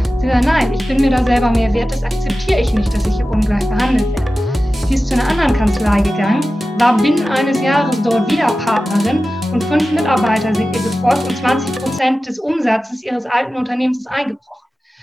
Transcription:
0.05 808-style bass E1, nylon-string guitar F#4, kick, closed hi-hat
0.24 808-style bass B1, nylon-string guitar E4
0.33 808-style bass E1, kick
0.42 closed hi-hat
0.61 nylon-string guitar F#4, closed hi-hat
0.80 snare, closed hi-hat
0.99 nylon-string guitar G#4, closed hi-hat
1.17 808-style bass E1, nylon-string guitar F#4, kick, closed hi-hat
1.27 cross-stick
1.36 nylon-string guitar G#4, closed hi-hat
1.54 808-style bass E1, nylon-string guitar F#4, kick, closed hi-hat
1.74 nylon-string guitar E4
1.92 closed hi-hat
2.11 nylon-string guitar F#4, closed hi-hat
2.30 snare, closed hi-hat
2.49 808-style bass E1, nylon-string guitar G#4, kick, closed hi-hat
2.67 808-style bass E1, nylon-string guitar F#4, kick, closed hi-hat
2.77 cross-stick
2.86 808-style bass E1, nylon-string guitar E4, kick, closed hi-hat
2.91 closed hi-hat
2.95 closed hi-hat
3.00 closed hi-hat
3.05 808-style bass F#1, nylon-string guitar F#4, kick, closed hi-hat
3.24 nylon-string guitar E4
3.33 808-style bass F#1, kick
3.42 closed hi-hat
3.60 nylon-string guitar F#4, closed hi-hat
3.80 snare, closed hi-hat
3.99 nylon-string guitar G#4, closed hi-hat
4.16 808-style bass F#2, nylon-string guitar F#4, kick, closed hi-hat
4.26 cross-stick
4.36 nylon-string guitar G#4, closed hi-hat
4.45 808-style bass C#3
4.55 808-style bass F#1, nylon-string guitar F#4, kick, closed hi-hat
4.74 nylon-string guitar E4, open hi-hat
4.83 808-style bass F#1, kick
4.92 closed hi-hat
5.11 nylon-string guitar F#4, closed hi-hat
5.16 closed hi-hat
5.20 closed hi-hat
5.25 closed hi-hat
5.30 snare, closed hi-hat
5.48 808-style bass F#1, nylon-string guitar G#4, kick, closed hi-hat
5.67 808-style bass A1, nylon-string guitar F#4, kick, closed hi-hat
5.73 cross-stick, closed hi-hat
5.80 closed hi-hat
5.86 808-style bass B1, nylon-string guitar E4, kick, closed hi-hat
5.92 closed hi-hat
5.98 closed hi-hat
6.05 synth keys E3, nylon-string guitar F#4, closed hi-hat
6.24 nylon-string guitar E4
6.42 synth keys G#3, closed hi-hat
6.61 nylon-string guitar F#4, closed hi-hat
6.80 synth keys E4, snare, closed hi-hat
6.98 synth keys B3, nylon-string guitar G#4, closed hi-hat
7.17 synth keys G#3, nylon-string guitar F#4, closed hi-hat
7.27 cross-stick
7.36 synth keys F#3, nylon-string guitar G#4, closed hi-hat
7.54 synth keys E3, nylon-string guitar F#4, closed hi-hat
7.74 nylon-string guitar E4
7.92 synth keys G#3, closed hi-hat
8.11 nylon-string guitar F#4, closed hi-hat
8.30 synth keys E4, snare, closed hi-hat
8.47 synth keys B3, nylon-string guitar G#4, closed hi-hat
8.67 synth keys G#3, nylon-string guitar F#4, closed hi-hat
8.76 cross-stick
8.85 synth keys F#3, nylon-string guitar E4, closed hi-hat
8.91 closed hi-hat
8.95 closed hi-hat
9.00 closed hi-hat
9.05 synth keys F#2, nylon-string guitar F#4, closed hi-hat
9.24 nylon-string guitar E4
9.42 synth keys F#3, closed hi-hat
9.60 nylon-string guitar F#4, closed hi-hat
9.79 synth keys C#4, snare, closed hi-hat
9.98 synth keys A3, nylon-string guitar G#4, closed hi-hat
10.17 synth keys F#3, nylon-string guitar F#4, closed hi-hat
10.27 cross-stick
10.36 synth keys C#3, nylon-string guitar G#4, closed hi-hat
10.55 synth keys F#2, nylon-string guitar F#4, closed hi-hat
10.74 nylon-string guitar E4, open hi-hat
10.92 synth keys F#3, closed hi-hat
11.11 nylon-string guitar F#4, closed hi-hat
11.16 closed hi-hat
11.20 closed hi-hat
11.25 closed hi-hat
11.30 synth keys C#4, snare, closed hi-hat
11.48 synth keys A3, nylon-string guitar G#4, closed hi-hat
11.67 synth keys F#3, nylon-string guitar F#4, closed hi-hat
11.74 cross-stick, closed hi-hat
11.80 closed hi-hat
11.86 synth keys C#3, nylon-string guitar E4, closed hi-hat
11.92 closed hi-hat

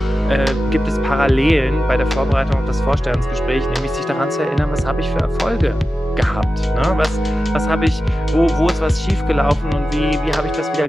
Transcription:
Already playing: 808-style bass G#1, analog synth pad G#3 D#4 F#4 A#4 B4
0.47 clap
1.29 808-style bass G#1, kick
1.50 808-style bass G#1, kick
2.12 clap
2.32 808-style bass G#1, kick
2.52 808-style bass G#1, kick
2.93 808-style bass E1, analog synth pad E3 E4 F#4 G#4 C#5, kick
3.14 808-style bass E1, kick
3.76 clap
4.58 808-style bass E1, kick
4.79 808-style bass E1, kick
5.19 808-style bass E1, kick
5.40 clap
5.60 808-style bass G#1, kick
5.81 808-style bass E1, kick
6.22 808-style bass G#1, analog synth pad G#3 D#4 A#4 B4 F#5, kick, closed hi-hat
6.43 808-style bass G#1, kick
6.63 closed hi-hat
6.84 closed hi-hat
7.05 clap, closed hi-hat
7.25 closed hi-hat
7.46 closed hi-hat
7.87 808-style bass G#1, kick, closed hi-hat
8.07 808-style bass G#1, kick
8.28 closed hi-hat
8.48 closed hi-hat
8.69 clap, closed hi-hat
8.89 808-style bass G#1, kick, closed hi-hat
9.10 808-style bass G#1, kick, closed hi-hat
9.51 808-style bass E1, analog synth pad E3 E4 G#4 C#5, kick, closed hi-hat
9.72 808-style bass E1, kick
9.92 closed hi-hat
10.13 closed hi-hat
10.33 clap, closed hi-hat
10.54 closed hi-hat
10.74 closed hi-hat

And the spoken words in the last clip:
äh, gibt es Parallelen bei der Vorbereitung auf das Vorstellungsgespräch, nämlich sich daran zu erinnern, was habe ich für Erfolge gehabt? Ne? Was, was habe ich, wo, wo ist was schiefgelaufen und wie, wie habe ich das wieder